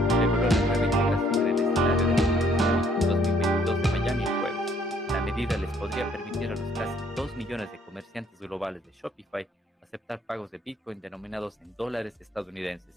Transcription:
Already playing: A#3 D4 F4 G4 A#4 D5 F5
0.09 A#1 A#3 F4 G4, closed hi-hat
0.51 G1, kick, snare, closed hi-hat
0.75 closed hi-hat
0.92 G1 A#3 F4 G4, closed hi-hat
1.31 A#3 D#4 F4 G4 D#5, closed hi-hat
1.36 G4 D#5
1.57 muted clean electric guitar stroke, closed hi-hat
1.76 F1 G3 D4 F4, closed hi-hat
1.99 closed hi-hat
2.18 F1, kick, snare, closed hi-hat
2.41 closed hi-hat
2.59 G3 D4 F4, snare, closed hi-hat
2.83 closed hi-hat
2.98 F2 G#3 F4, closed hi-hat
3.02 G4 G#4 D5 G5
3.24 closed hi-hat
3.42 G#3 D4 G4, closed hi-hat
3.67 closed hi-hat
3.84 A#1, kick, cross-stick, closed hi-hat
4.08 closed hi-hat
4.26 G#3 D4 G4, closed hi-hat
4.68 closed hi-hat
4.91 muted clean electric guitar stroke, closed hi-hat
5.09 C2 G#3 D4 G4, closed hi-hat
5.50 D2 G#4 G#5, kick, cross-stick, closed hi-hat
5.74 closed hi-hat
5.92 G#3 D4 G4, cross-stick, closed hi-hat
6.31 G1 A#3 F4 A#4 A#5, closed hi-hat
6.35 G4 D5
6.56 closed hi-hat
6.75 A#3 F4 G4, closed hi-hat
6.98 closed hi-hat
7.17 G#1, kick, cross-stick, closed hi-hat
7.41 closed hi-hat
7.59 A#3 F4 G4, closed hi-hat
8.01 closed hi-hat
8.24 muted clean electric guitar stroke, closed hi-hat
8.42 A#1 A#3 F4 G4, closed hi-hat
8.84 C2, kick, cross-stick, closed hi-hat
9.08 closed hi-hat
9.26 A#3 F4 G4, cross-stick, closed hi-hat

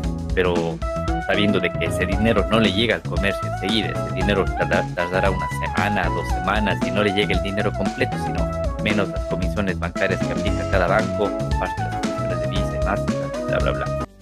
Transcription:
Already playing: B3 C#4 F#4 G#4
0.04 E2, kick, closed hi-hat
0.18 closed hi-hat
0.30 kick, closed hi-hat
0.44 E2, closed hi-hat
0.56 E3, snare, clap
0.70 closed hi-hat
0.82 E5, kick, open hi-hat
0.96 E2, closed hi-hat
1.08 E3 F#5, kick, closed hi-hat
1.22 closed hi-hat
1.34 E3 E5, closed hi-hat
1.48 B2, closed hi-hat
1.60 high tom
1.75 D#2, mid tom
1.85 E2 B3 C#4 F#4 G#4 D#5, mid tom
2.01 F2, floor tom
2.12 F#1 A3 C#4 E4 G#4 F#5, kick, closed hi-hat
2.27 E5, closed hi-hat
2.38 kick, closed hi-hat
2.53 C#2, closed hi-hat
2.64 F#2, snare, clap
2.79 closed hi-hat
2.90 closed hi-hat
3.05 C#2, closed hi-hat
3.17 E5, kick, closed hi-hat
3.31 closed hi-hat
3.43 A1, closed hi-hat
3.52 F#5
3.57 closed hi-hat
3.69 snare, clap
3.83 B1 E5, closed hi-hat
3.94 B1 A3 C#4 E4 G#4, open hi-hat
4.09 C2, closed hi-hat
4.21 C#2 B3 D#4 F4 G#4 G#5, kick, closed hi-hat
4.36 F5, closed hi-hat
4.47 kick, closed hi-hat
4.56 G#5
4.62 C#2, closed hi-hat
4.73 C#3, snare, clap
4.88 closed hi-hat
4.99 B5, closed hi-hat
5.14 C#2 G#5, closed hi-hat
5.25 C#2 B5, kick, closed hi-hat
5.39 closed hi-hat
5.51 C#2, closed hi-hat
5.66 G#5, closed hi-hat
5.77 G#1, snare, clap
5.92 closed hi-hat
6.03 B1 C#4 E4 F#4 A4 B5, kick, open hi-hat
6.17 closed hi-hat
6.29 F#5, kick, closed hi-hat
6.44 closed hi-hat
6.56 A5, kick, closed hi-hat
6.70 B1 A5, closed hi-hat
6.82 B2 E5, snare, clap
6.96 closed hi-hat
7.08 F#5, closed hi-hat
7.22 E2 F#5, closed hi-hat
7.34 E5, kick, closed hi-hat
7.48 closed hi-hat
7.60 B1 F#5, closed hi-hat
7.74 E5, closed hi-hat
7.86 F#5, snare, clap
8.00 A1, closed hi-hat
8.12 E2 B3 C#4 F#4 G#4 G#5, open hi-hat
8.26 D#2 F#5, closed hi-hat
8.38 E2 E5, kick, closed hi-hat
8.53 closed hi-hat
8.64 C#5, kick, closed hi-hat
8.79 E2, closed hi-hat
8.90 E3 E5, snare, clap
9.05 closed hi-hat
9.16 kick, open hi-hat
9.31 E2, closed hi-hat
9.42 E2, kick, closed hi-hat
9.57 closed hi-hat
9.68 E2, closed hi-hat
9.83 closed hi-hat
9.95 E5, snare
10.09 B1, snare
10.20 C#2 B3 C#4 F#4 G#4 D#5, snare
10.36 F2, snare
10.47 F#1 A3 C#4 E4 G#4 E5, kick, crash
10.61 closed hi-hat
10.73 kick, closed hi-hat
10.88 C#2, closed hi-hat
10.99 F#2, snare, clap
11.14 closed hi-hat
11.25 A3 C#4 E4 G#4, closed hi-hat
11.39 C#2, closed hi-hat
11.51 A5, kick, closed hi-hat
11.66 closed hi-hat
11.77 A1 F#5, closed hi-hat
11.92 A3 C#4 E4 G#4, closed hi-hat
12.04 E5, snare, clap
12.18 B1, closed hi-hat
12.30 B1 D#5, open hi-hat
12.44 C2, closed hi-hat
12.55 C#2 B3 D#4 F4 G#4, kick, closed hi-hat
12.71 closed hi-hat
12.82 kick, closed hi-hat
12.96 C#2, closed hi-hat
13.08 C#3 C#5, snare, clap
13.23 closed hi-hat
13.33 B3 D#4 F4 B4 D#5, closed hi-hat
13.48 C#2, closed hi-hat
13.60 C#2, kick, closed hi-hat
13.74 closed hi-hat
13.86 C#2, closed hi-hat
14.00 B3 D#4 F4 G#4, closed hi-hat

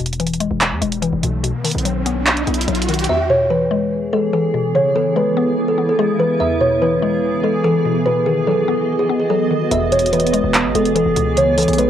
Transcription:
Already playing: E1 E2, riser
0.00 B2
0.06 closed hi-hat
0.13 closed hi-hat
0.20 E3, closed hi-hat
0.27 closed hi-hat
0.33 closed hi-hat
0.40 G#3, closed hi-hat
0.51 E1
0.61 clap, closed hi-hat
0.71 E2
0.81 E1 G#3, closed hi-hat
0.92 closed hi-hat
1.02 E3, closed hi-hat
1.13 E1
1.23 B1 B2, closed hi-hat
1.43 B2, closed hi-hat
1.64 D#3, closed hi-hat, open hi-hat
1.71 B1, closed hi-hat
1.78 closed hi-hat
1.85 F#3, closed hi-hat
2.06 B3, closed hi-hat
2.27 clap, closed hi-hat
2.37 closed hi-hat
2.47 B1 B3, closed hi-hat
2.54 closed hi-hat
2.61 closed hi-hat
2.68 B1 F#3, closed hi-hat
2.75 closed hi-hat
2.82 closed hi-hat
2.89 D#3, closed hi-hat
2.94 closed hi-hat
2.99 closed hi-hat
3.04 closed hi-hat
3.09 E2 E3 B3 G#4 E5
3.30 B2 C#5
3.50 E3 B4
3.71 G#3
4.13 G#3 A4
4.33 E3 A4
4.54 B2
4.75 C#3 E4 C#5
4.96 E3 A4
5.16 G#3 B4
5.37 B3
5.68 A4
5.78 B3
5.89 A4
5.99 G#3 G#4
6.19 E3 B4
6.40 E2 E3 G#4 E5
6.61 B2 C#5
6.82 E3 B4
7.02 G#3
7.43 G#3 A4
7.64 E3 A4
7.85 B2
8.06 B2 B3 F#4 B4 D#5
8.26 D#3 G#4
8.47 F#3 A4
8.68 B3
8.99 G#4
9.09 B3
9.20 G#4
9.30 F#3 A4
9.51 D#3
9.71 E1 E2 E3 G#4 E5, closed hi-hat
9.92 B2 C#5, closed hi-hat
9.99 closed hi-hat
10.06 closed hi-hat
10.13 E3 B4, closed hi-hat
10.20 closed hi-hat
10.27 closed hi-hat
10.33 G#3, closed hi-hat
10.44 E1
10.54 clap, closed hi-hat
10.64 G#1
10.75 E1 G#3 A4, closed hi-hat
10.85 closed hi-hat
10.95 E3 A4, closed hi-hat
11.06 E1
11.16 C#2 B2, closed hi-hat
11.37 C#3 E4 C#5, closed hi-hat
11.58 E3 A4, closed hi-hat, open hi-hat
11.63 closed hi-hat
11.68 B1, closed hi-hat
11.73 closed hi-hat
11.78 G#3 B4, closed hi-hat

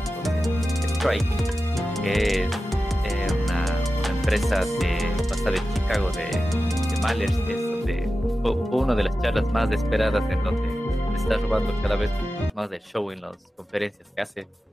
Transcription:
Already playing: C3 F3 C4 F4 F5 C6
0.06 F3 F4, closed hi-hat
0.21 A#1 D#2 G2 D#3 F3 G4 F5 D#6, closed hi-hat
0.25 G3 A#3 D#4 D#5
0.44 A#3 A#4, closed hi-hat
0.63 C4 C5, closed hi-hat
0.69 closed hi-hat
0.76 closed hi-hat
0.82 closed hi-hat
0.88 closed hi-hat
0.95 closed hi-hat
1.01 A#3 A#4, clap, closed hi-hat
1.20 D#2, kick, closed hi-hat
1.30 G#3 G#4
1.39 D#2 A#3 A#4, kick, closed hi-hat
1.45 cross-stick, closed hi-hat
1.52 closed hi-hat
1.58 closed hi-hat
1.73 C2 G#2 C3 F3 F4 C6, closed hi-hat
1.78 F3 C4
1.96 G#3 G#4, closed hi-hat
2.15 F1 A#3 A#4, kick, closed hi-hat
2.20 closed hi-hat
2.25 closed hi-hat
2.30 closed hi-hat
2.34 closed hi-hat
2.44 F2
2.53 G#3 G#4, clap, closed hi-hat
2.72 F1 G3 G4, kick, closed hi-hat
2.91 F1, kick, closed hi-hat
3.10 C2 F3 F4, closed hi-hat
3.20 F1
3.25 A#1 D2 C3 D3 F3 A#4 D5, closed hi-hat
3.29 A#3 C4 A#4
3.48 C4 C5, closed hi-hat
3.67 D4 D5, closed hi-hat
3.86 closed hi-hat
4.05 C4 C5, clap, closed hi-hat
4.24 A#1, kick, closed hi-hat
4.30 G#4, closed hi-hat
4.35 G#3, closed hi-hat
4.43 A#1 A#3 A#4, kick, closed hi-hat
4.49 cross-stick, closed hi-hat
4.55 closed hi-hat
4.62 open hi-hat
4.76 C3 F3 F4
4.81 F1 C2 G#2 F3 C4 F4 F5, kick, closed hi-hat
5.00 G#3 G#4, closed hi-hat
5.18 F1 A#3 A#4, kick, closed hi-hat
5.24 closed hi-hat
5.29 closed hi-hat
5.33 closed hi-hat
5.38 closed hi-hat
5.57 G#3 G#4, clap, closed hi-hat
5.75 F1 G3 G4, kick, closed hi-hat
5.94 F1, kick, closed hi-hat
6.14 F3 F4, closed hi-hat
6.29 A#1 D#2 G2 D#3 F3 G4 D#6, closed hi-hat
6.33 G3 A#3 D#4 D#5
6.52 A#3 A#4, closed hi-hat
6.70 C4 C5, closed hi-hat
6.77 closed hi-hat
6.83 closed hi-hat
6.90 closed hi-hat
6.96 closed hi-hat
7.02 closed hi-hat
7.09 A#3 A#4, clap, closed hi-hat
7.28 D#2, kick, closed hi-hat
7.38 G#3 G#4
7.47 A#3 A#4
7.81 F1 C3 F3 F4 F5 C6
7.86 F3 C4
8.03 G#3 G#4
8.23 F1 A#3 A#4
8.52 F2
8.61 G#3 G#4
8.80 F1 G3 G4
8.99 F1
9.17 C2 F3 F4
9.28 F1
9.33 A#1 D3 F3 A#4 D5
9.38 A#3 C4
9.56 C4 C5
9.74 D4 D5
10.13 C4 C5
10.31 A#1
10.42 G#3 G#4
10.50 A#1 A#3 A#4
10.84 C3 F3 F4
10.88 F1 F3 C4 F4 F5
11.07 G#3 G#4
11.26 F1 A#3 A#4
11.65 G#3 G#4
11.83 F1 G3 G4
12.02 F1
12.21 F3 F4
12.36 D#2 D#3 F3 G4 D#6
12.41 G3 A#3 D#4 D#5

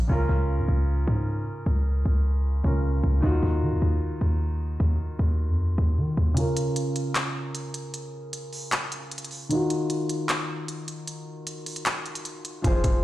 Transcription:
0.08 C#2 C#3 C#4 F4
0.12 A#4
0.29 C#2
0.59 G#2
0.68 C#2
1.08 G#2
1.66 C#2
2.06 C#2
2.64 C#2 C#3 C#4 F4 A#4
3.04 C#2
3.21 D#2 D#3 D#4 F4
3.26 F#4
3.43 D#2
3.62 D#3
3.72 D#2
3.82 D#2
4.21 D#2
4.80 D#2
5.19 D#2
5.49 F2
5.78 D#2
5.98 D#3
6.17 D#2
6.34 C#3 C#4 F4, closed hi-hat
6.39 A#4
6.57 closed hi-hat
6.76 closed hi-hat
6.96 closed hi-hat
7.15 clap, closed hi-hat
7.55 closed hi-hat
7.74 closed hi-hat
7.94 closed hi-hat
8.33 closed hi-hat
8.53 open hi-hat
8.72 clap, closed hi-hat
8.92 closed hi-hat
9.11 closed hi-hat
9.18 closed hi-hat
9.25 closed hi-hat
9.31 open hi-hat
9.49 D#3 D#4 F4, closed hi-hat
9.54 F#4
9.70 closed hi-hat
9.90 closed hi-hat
10.09 closed hi-hat
10.29 clap, closed hi-hat
10.68 closed hi-hat
10.88 closed hi-hat
11.07 closed hi-hat
11.47 closed hi-hat
11.66 closed hi-hat, open hi-hat
11.76 closed hi-hat
11.86 clap, closed hi-hat
12.06 closed hi-hat
12.15 closed hi-hat
12.25 closed hi-hat
12.45 closed hi-hat
12.62 F1 F3 F4 G#4, kick, closed hi-hat
12.67 C5
12.84 F1, kick, closed hi-hat

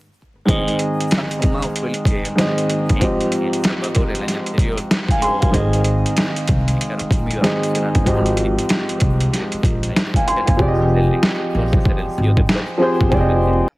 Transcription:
0.45 G#2 D#3 C4 G#4, kick, closed hi-hat
0.50 D#5
0.68 closed hi-hat
0.79 closed hi-hat
1.01 closed hi-hat
1.11 snare, closed hi-hat
1.31 closed hi-hat
1.42 kick, closed hi-hat
1.62 closed hi-hat
1.76 closed hi-hat
1.94 closed hi-hat
2.05 kick, closed hi-hat
2.25 closed hi-hat
2.35 G#2 D#3 C4 G#4, snare, closed hi-hat
2.40 D#5
2.58 closed hi-hat
2.70 closed hi-hat
2.89 kick, closed hi-hat
2.99 G#2 F3 C4 G4, kick, closed hi-hat
3.04 D#5
3.21 closed hi-hat
3.32 closed hi-hat
3.53 closed hi-hat
3.64 snare, closed hi-hat
3.84 closed hi-hat
3.95 kick, closed hi-hat
4.15 closed hi-hat
4.28 snare, closed hi-hat
4.46 closed hi-hat
4.58 kick, closed hi-hat
4.78 closed hi-hat
4.91 snare, closed hi-hat
5.09 F5 G#5, kick, closed hi-hat
5.22 G#5 C6, closed hi-hat
5.41 F5 G#5, kick, closed hi-hat
5.50 G#1 G#2 D#3 C4 G#4, kick, closed hi-hat
5.55 D#5
5.73 closed hi-hat
5.84 closed hi-hat
6.06 closed hi-hat
6.17 snare, closed hi-hat
6.36 closed hi-hat
6.48 C2, kick, closed hi-hat
6.68 closed hi-hat
6.81 closed hi-hat
6.99 muted upright bass stroke, closed hi-hat
7.11 A#1, kick, closed hi-hat
7.31 closed hi-hat
7.41 G#2 D#3 C4 G#4, snare, closed hi-hat
7.46 D#5
7.63 closed hi-hat
7.75 closed hi-hat
7.95 G1, kick, closed hi-hat
8.04 G#1 G#2 F3 C4 G4, kick, closed hi-hat
8.09 D#5
8.26 closed hi-hat
8.37 closed hi-hat
8.59 closed hi-hat
8.69 snare, closed hi-hat
8.89 closed hi-hat
9.00 C2, kick, closed hi-hat
9.20 closed hi-hat
9.33 snare, closed hi-hat
9.52 muted upright bass stroke, closed hi-hat
9.63 A#1, kick, closed hi-hat
9.83 closed hi-hat
9.96 snare, closed hi-hat
10.14 F5 G#5, kick, closed hi-hat
10.28 G#5 C6, closed hi-hat
10.46 G1 F5 G#5, kick, closed hi-hat
10.57 F1 F3 C4 G4 G#4, kick
10.62 D5
10.68 D#5
11.23 snare
11.55 A#1
11.73 kick
11.85 kick
12.06 muted upright bass stroke
12.18 G#1
12.37 kick
12.49 snare
12.78 F3 C4 G4 G#4
12.82 C5
13.01 G1, kick
13.09 F1 F3 C4 G4 G#4, kick
13.14 D5
13.20 D#5

